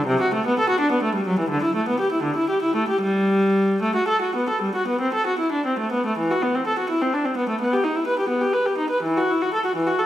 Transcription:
0.07 C3
0.21 F#4
0.34 A3
0.47 B3
0.59 A4
0.69 F#4
0.80 D4
0.92 B3
1.03 A3
1.15 G3
1.27 F#3
1.39 E3
1.50 D3
1.63 E4
1.76 A3
1.88 B3
2.00 G4
2.12 E4
2.23 D3
2.36 E4
2.50 G4
2.63 E4
2.76 A3
2.89 G4
3.02 G3
3.82 A3
3.96 F#4
4.08 A4
4.22 F#4
4.36 B3
4.49 A4
4.62 G3
4.75 F#4
4.88 B3
5.01 C4
5.14 A4
5.27 F#4
5.39 E4
5.52 D4
5.66 C4
5.79 A3
5.92 B3
6.06 A3
6.18 E3
6.31 F#4
6.42 B3
6.55 C4
6.67 A4
6.79 F#4
6.90 E4
7.02 C4
7.14 D4
7.25 C4
7.37 B3
7.49 A3
7.61 B3
7.73 G4
7.84 D#4
7.96 E4
8.07 B4
8.19 G4
8.29 B3
8.41 G4
8.54 B4
8.66 G4
8.78 D#4
8.90 B4
9.03 E3
9.17 F#4
9.30 E4
9.42 F#4
9.54 A4
9.65 F#4
9.76 E3
9.87 F#4
9.99 A4

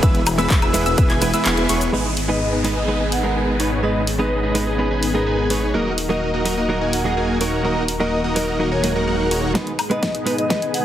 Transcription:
Already playing: E3 E4 G#4 B4
0.02 E1 G#3 B3 E4 G#4 B4 E5 E6, kick, closed hi-hat, shaker
0.15 closed hi-hat
0.26 E1, open hi-hat, ride, high woodblock, shaker
0.38 G#3 B3 E4 G#4 B4 E5 E6, closed hi-hat, shaker
0.50 E1, kick, clap, closed hi-hat, shaker
0.62 B3 E4 G#4 B4 E5 E6, closed hi-hat, high woodblock
0.73 E1 G#3 B3 E4 B4, open hi-hat, ride, shaker
0.86 B3 E4 G#4 B4 E5 E6, closed hi-hat, shaker
0.97 E1 G#3 B3 E4 G#4 B4 E5 E6, kick, closed hi-hat, shaker
1.10 B3 E4 G#4 B4 G#5 G#6, clap, closed hi-hat
1.21 E1 G#3 B3 E4 B4, open hi-hat, ride, shaker
1.33 G#3 B3 E4 G#4 B4 E5 E6, closed hi-hat, shaker
1.45 E1 B3 E4 G#4 B4 G#5 G#6, clap, closed hi-hat, shaker
1.57 G#3 B3 E4 B4, closed hi-hat
1.69 E1 B3 E4 G#4 B4 C#5 C#6, open hi-hat, ride, shaker
1.81 closed hi-hat, shaker
1.92 G#1 G#3 B3 D#4 G#4 B4 D#5, downlifter
2.17 open hi-hat
2.28 G#3 B3 D#4 G#4 B4 D#5
2.53 B3 D#4 G#4 B4 D#5
2.64 G#3 B3 D#4 B4, open hi-hat
2.76 B3 D#4 G#4 B4 D#5
2.88 G#3 B3 D#4 G#4 B4 D#5
3.00 B3 D#4 G#4 B4 G#5
3.12 F#5, open hi-hat
3.23 G#3 B3 D#4 G#4 A#4 B4 D#5 F#5
3.36 B3 D#4 G#4 B4 G#5
3.59 G#3 B3 D#4 G#4 B4 C#5, open hi-hat
3.83 G#3 B3 C#4 D#4 G#4 B4 D#5
4.07 open hi-hat
4.19 G#3 B3 D#4 G#4 B4 D#5
4.43 B3 D#4 G#4 B4 D#5
4.54 G#3 B3 D#4 B4, open hi-hat
4.67 B3 D#4 G#4 B4 D#5
4.78 G#3 B3 D#4 G#4 B4 D#5
4.91 B3 D#4 G#4 B4 G#5
5.03 open hi-hat
5.14 G#3 B3 D#4 G#4 A#4 B4 D#5
5.26 B3 D#4 G#4 B4 G#5
5.50 G#3 B3 D#4 G#4 B4 C#5, open hi-hat
5.73 D#1 D#3 F#3 A#3 D#4 F#4 A#4 D#5
5.98 open hi-hat
6.09 F#3 A#3 D#4 F#4 A#4 D#5
6.34 A#3 D#4 F#4 A#4 D#5
6.45 F#3 A#3 D#4 A#4, open hi-hat
6.57 A#3 D#4 F#4 A#4 D#5
6.69 F#3 A#3 D#4 F#4 A#4 D#5
6.81 A#3 D#4 F#4 A#4 G#5
6.93 F#5, open hi-hat
7.04 F#3 A#3 D#4 F#4 G#4 A#4 D#5 F#5
7.17 A#3 D#4 F#4 A#4 G#5
7.40 F#3 A#3 D#4 F#4 A#4 C#5, open hi-hat
7.64 F#3 A#3 D#4 F#4 A#4 D#5
7.88 open hi-hat
8.00 F#3 A#3 D#4 F#4 A#4 D#5
8.24 A#3 D#4 F#4 A#4 D#5
8.35 F#3 A#3 D#4 A#4 D#5, open hi-hat
8.48 A#3 D#4 F#4 A#4 D#5
8.59 F#3 A#3 D#4 F#4 A#4 D#5, swell
8.72 A#3 D#4 F#4 A#4 C#5 G#5
8.83 F#3 A#3 D#4 A#4, open hi-hat
8.95 F#3 A#3 D#4 F#4 A#4 F#5
9.07 A#3 D#4 F#4 A#4 F#5
9.19 F#3 A#3 D#4 A#4
9.31 A#3 D#4 F#4 A#4 C#5, open hi-hat
9.54 G#2 G#3 B3 D#4 G#4 B4 D#5, kick, snare, closed hi-hat, riser
9.67 closed hi-hat
9.79 open hi-hat, high woodblock
9.90 G#3 B3 D#4 G#4 B4 D#5, closed hi-hat
10.03 kick, snare, closed hi-hat
10.14 B3 D#4 G#4 B4 D#5, closed hi-hat
10.26 G#3 B3 D#4 B4, open hi-hat
10.38 B3 D#4 G#4 B4 D#5, closed hi-hat
10.50 G#3 B3 D#4 G#4 B4, kick, snare, closed hi-hat
10.62 B3 D#4 G#4 B4 G#5, closed hi-hat
10.74 F#5, open hi-hat

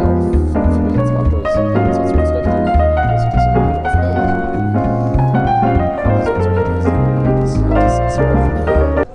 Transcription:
Already playing: F3 G#3 B3 F4
0.03 F2
0.33 D#2
0.54 G#3 A#3 B3 D4
0.64 E2
0.94 B1 C#5
1.25 D#2
1.44 D#5, muted upright bass stroke
1.54 G#2 C#5
1.74 F#3 A#3 C#4 F4 F5
1.85 F#2 D#5
2.14 D#2
2.18 D#5
2.44 F2 G#3 B3 D#4 F4
2.67 F5
2.74 D#2
2.79 D#5
2.97 F#5
3.03 A#1
3.09 F5
3.34 B1 F5
3.54 D#2 F#3 A#3 C#4 G#4
3.64 D#2
3.85 F#5
3.93 F2
3.98 D#5
4.16 F#3 A#3 C#4 F4 F#5
4.24 F#2
4.28 F#5
4.43 muted upright bass stroke
4.54 G#2
4.74 G#3 C4 C#4 F4
4.84 A#2
5.14 C3
5.18 G#5
5.33 G3 C4 C#4 F4 F#5
5.44 A#2 G5
5.62 G3 C4 C#4 F4
5.67 F5
5.75 F2
5.79 D#5
5.93 muted upright bass stroke
5.98 D5
6.04 G#2 A#3 C4 D#4 F4
6.09 C5
6.24 A#4, muted upright bass stroke
6.35 F#2
6.39 A4
6.56 A#4
6.65 F2
6.84 A#3 C4 D#4 G#4
6.95 C2
7.25 F1 G#3 C4 D#4 G4
7.55 G#1
7.71 E5 F5
7.76 F4 C5 D5
7.85 A#1
8.15 C2 D5
8.19 D4 G#4 A#4
8.34 G3 A#3 D4 F4
8.45 D#2
8.67 D#4 G4 A#4 D#5
8.74 D2
8.81 C#4 C#5
8.97 D4 G4 A#4 D5

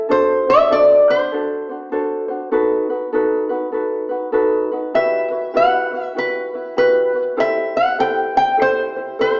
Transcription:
0.09 D4 F#4 A4 C5
0.47 D4 F#4 C5 E5
0.70 D4 F#4 A4 C5 D5
1.09 D4 F#4 C5
1.32 D4 F#4 A4 C5
1.69 D4 F#4 C5
1.92 D4 F#4 A4 C5
2.28 D4 F#4 C5
2.51 D#4 F#4 A4 B4
2.90 D#4 F#4 B4
3.13 D#4 F#4 A4 B4
3.49 D#4 F#4 B4
3.72 D#4 F#4 A4 B4
4.09 D#4 F#4 B4
4.32 D#4 F#4 A4 B4
4.72 D#4 F#4 B4
4.94 E4 F#4 G4 B4 E5
5.31 E4 F#4 B4
5.54 E4 F#4 G4 B4 F#5
5.92 E4 F#4 B4
6.04 E5
6.15 E4 F#4 G4 B4
6.53 E4 F#4 B4
6.77 E4 F#4 G4 B4
7.15 E4 F#4 B4
7.37 E4 G4 A4 C5 E5
7.76 E4 G4 C5 F#5
7.98 E4 G4 A4 C5 G5
8.35 E4 G4 C5 G5
8.57 E4 G4 A4 C5
8.62 C5
8.96 E4 G4 C5
9.19 E4 G4 A4 C5

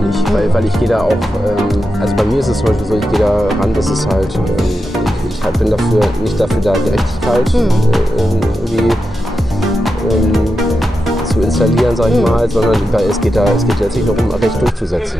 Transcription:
Already playing: A3 C4 D#4 F4 A4 F5 C6
0.02 G3
0.14 D#4, closed hi-hat
0.26 F3, kick, snare, clap, closed hi-hat
0.38 A3, closed hi-hat
0.50 F#2 F3
0.62 closed hi-hat
0.74 G2 G3 A#3 D4 F4 G4 A#5, kick, closed hi-hat, shaker
0.86 G3, closed hi-hat, shaker
0.99 G3, shaker
1.10 F2 G3 A#3 D4 F4, closed hi-hat, shaker
1.22 G2 G3, kick, snare, clap, closed hi-hat, shaker
1.34 A#3, closed hi-hat, shaker
1.47 shaker
1.58 G3 A#3 D4 F4, clap, closed hi-hat, shaker
1.70 G3, kick, closed hi-hat, shaker
1.82 G2 G3, closed hi-hat, shaker
1.94 G3, shaker
2.07 D4, closed hi-hat, shaker
2.18 G3, kick, snare, clap, closed hi-hat, shaker
2.30 A#3, closed hi-hat, shaker
2.42 C#2 G3, shaker
2.55 closed hi-hat, shaker
2.66 D2 F#3 A3 C4 D4 F#4 A4 F#5 C6, kick, closed hi-hat, shaker
2.78 F#3, closed hi-hat, shaker
2.90 F#3, shaker
3.02 C2 A3 C4 D4 F#4, closed hi-hat, shaker
3.14 D2 F#3, kick, snare, clap, closed hi-hat, shaker
3.27 C4, closed hi-hat, shaker
3.39 shaker
3.50 F#3 A3 C4 D4 F#4, clap, closed hi-hat, shaker
3.62 F#3, kick, closed hi-hat, shaker
3.74 D2 F#3 A3 C4 D4 F#4, closed hi-hat, shaker
3.86 D3, shaker
3.99 D4, closed hi-hat, shaker
4.11 F#3, kick, closed hi-hat, high tom, shaker
4.23 C4, closed hi-hat, mid tom, shaker
4.34 A1 F#3, mid tom, shaker
4.47 closed hi-hat, floor tom, shaker
4.58 A#1 A#3 D4 F4 A4, kick, closed hi-hat, crash, shaker
4.71 closed hi-hat, shaker
4.83 open hi-hat, shaker
4.94 A1 A#3 D4 F4 A#4, closed hi-hat, shaker
5.07 A#1, kick, snare, clap, closed hi-hat, shaker
5.19 closed hi-hat, shaker
5.31 open hi-hat, shaker
5.42 clap, closed hi-hat, shaker
5.54 kick, closed hi-hat, shaker
5.66 A#1, closed hi-hat, shaker
5.78 A#2 A#3 D4 F4 A4, open hi-hat, shaker
5.90 closed hi-hat, shaker
6.02 kick, snare, clap, closed hi-hat, shaker
6.14 closed hi-hat, shaker
6.26 G#1, open hi-hat, shaker
6.38 closed hi-hat, shaker
6.50 A1 F#3 A3 D4 F#4 A4, kick, closed hi-hat, shaker
6.62 closed hi-hat, shaker
6.74 A3 D4 F#4 C5, open hi-hat, shaker
6.86 C2, closed hi-hat, shaker
6.98 D2, kick, snare, clap, closed hi-hat, shaker
7.10 closed hi-hat, shaker
7.22 A3 D4 F#4 A4, open hi-hat, shaker
7.34 clap, closed hi-hat, shaker
7.46 kick, closed hi-hat, shaker
7.58 A1, closed hi-hat, shaker
7.70 A2, open hi-hat, shaker
7.82 closed hi-hat, shaker
7.94 kick, snare, clap, closed hi-hat, shaker
8.06 closed hi-hat, shaker
8.18 F#2, open hi-hat, shaker
8.30 closed hi-hat, shaker
8.42 G2 G3 A#3 D4 F4 G4, kick, closed hi-hat, shaker
8.54 closed hi-hat, shaker
8.67 open hi-hat, shaker
8.78 F2 A#3 D4 F4 A4, closed hi-hat, shaker
8.90 G2, kick, snare, clap, closed hi-hat, shaker
9.02 closed hi-hat, shaker
9.14 open hi-hat, shaker
9.26 clap, closed hi-hat, shaker
9.38 kick, closed hi-hat, shaker
9.50 G2, closed hi-hat, shaker
9.62 G3 A#3 D4 F4 G4, open hi-hat, shaker
9.75 closed hi-hat, shaker
9.86 kick, snare, clap, closed hi-hat, shaker
9.98 closed hi-hat, shaker
10.10 D2, open hi-hat, shaker
10.23 closed hi-hat, shaker
10.34 D#2 D#3 A#3 D#4 G4 A#4, kick, closed hi-hat, shaker
10.46 closed hi-hat, shaker
10.58 A#3 D#4 G4 A#4, open hi-hat, shaker
10.70 D2, closed hi-hat, shaker
10.82 D#2, kick, snare, clap, closed hi-hat, shaker
10.94 closed hi-hat, shaker
11.06 A#3 D#4 G4 A#4, open hi-hat, shaker
11.18 clap, closed hi-hat, shaker
11.30 kick, closed hi-hat, shaker
11.42 D#2, closed hi-hat, shaker
11.54 D#3, open hi-hat, shaker
11.67 closed hi-hat, shaker
11.78 kick, snare, clap, closed hi-hat, shaker
11.90 closed hi-hat, shaker
12.02 A1, open hi-hat, shaker
12.14 closed hi-hat, shaker
12.26 A#1 A#3 D4 F4 A4, kick, closed hi-hat, shaker
12.38 closed hi-hat, shaker
12.51 open hi-hat, shaker
12.62 A1 A#3 D4 F4 A4, closed hi-hat, shaker
12.74 A#1, kick, snare, clap, closed hi-hat, shaker
12.86 closed hi-hat, shaker
12.98 open hi-hat, shaker
13.10 clap, closed hi-hat, shaker
13.22 kick, closed hi-hat, shaker
13.34 A#1, closed hi-hat, shaker
13.46 A#2 A#3 D4 F4 G4, open hi-hat, shaker
13.59 closed hi-hat, shaker
13.71 kick, snare, clap, closed hi-hat, shaker
13.83 closed hi-hat, shaker
13.95 G#1, open hi-hat, shaker
14.07 closed hi-hat, shaker
14.18 A1 F#3 A3 D4 F#4 A4, kick, closed hi-hat, shaker
14.31 closed hi-hat, shaker
14.42 A3 D4 F#4 A4, open hi-hat, shaker
14.54 C2, closed hi-hat, shaker
14.66 D2, kick, clap, closed hi-hat, shaker

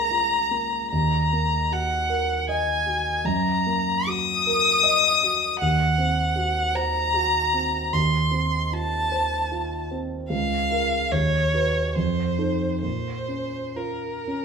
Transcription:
Already playing: C#2 A#3 F4 A#4 A#5
0.10 F4
0.51 A#3
0.91 D#2 A#5
1.33 A#3
1.71 F#4 F#5
2.09 A#4
2.49 D#5 G#5
2.87 F#4
3.25 F#2 A#5
3.67 A#3
4.07 F#4 D#6
4.46 A#4
4.83 D#5
5.23 F#4
5.61 D#2 F#5
5.98 C4
6.36 F#4
6.75 C5 A#5
7.14 F#4
7.53 C4
7.93 D#2 C6
8.31 C4
8.72 F4 A5
9.12 C5
9.51 F4
9.91 C4
10.30 C#2 F5
10.70 F4 A#4
11.11 D#2 C#5
11.54 F#4 B4
11.95 F2 C5
12.38 D#4 A4
12.82 A#2 C5
13.28 C#4
13.76 F4 A#4
14.28 C#4

